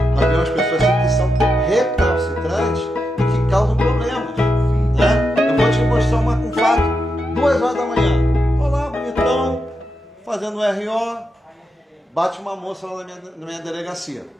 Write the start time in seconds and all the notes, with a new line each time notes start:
Already playing: B1 E5
0.00 E4 G#4
0.18 E4 G#4 B4 E5
0.23 B4
0.58 E4 G#4 D#5 F#5
0.79 B1 D#4 F#4 A4 D#5 G#5
0.83 B4 D#5
1.36 D#5
1.40 D#4 F#4 A4 B4 D#5 F#5
1.77 D#4 F#4 B4
1.94 B4
1.98 E2 E4 G#4 B4 E5
2.36 E4 B4
2.57 E4 G#4 B4
2.96 E4 B4
3.18 B1 E4 G#4 B4
3.79 D#4 E4 G#4 B4
4.15 D#4 E4 B4
4.37 B1 E4 G#4 B4 E5
4.98 B3 E4 G#4 B4 D#5
5.36 C#4 E4 G#4 C#5 E5
5.57 B1 D#4 F#4 A4 B4 D#5 F#5
5.95 F#4 A4 D#5
6.53 E4 A4
6.57 F#4 E5 G#5
6.76 E2 E4 G#4 B4
7.36 E4 G#4 B4
7.75 E4 G#4
7.96 B1 E4 G#4 B4
8.34 E4 G#4
8.94 E4 G#4 D#5
9.15 E2 E4 G#4 B4 D#5
9.21 E5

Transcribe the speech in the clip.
Nós vemos pessoas assim que são recalcitrantes e que causam problemas. Sim. Né? Eu vou te mostrar uma, um fato. Duas horas da manhã, tô lá, bonitão, fazendo RO, bate uma moça lá na minha, na minha delegacia.